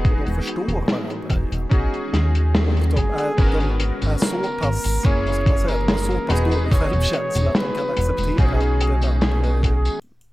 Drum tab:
CC |----------------|x---------------|----------------|
HH |xxxxxxxxxxxxxxxx|xxxxxxxxxxxxxxxx|xxxxxxxxxxxxxxxx|
TB |----------------|xx-xxx-xxx-xxx-x|xx-xxx-xxx-xxx-x|
SD |----o-----o-o---|----o-------o---|----o-------o---|
BD |o-----o-o-----o-|o-------o-o-----|o-------o-----o-|